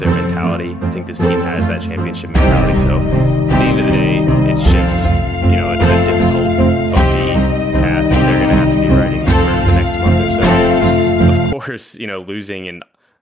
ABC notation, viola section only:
X:1
M:6/8
L:1/8
Q:3/8=52
K:Cdor
V:1 name="Viola section"
[CA] [A,F] [F,C] [CA] [A,F] [F,C] | C C C C C C | C C C C C C | C C C C C C |
C C C C C C |]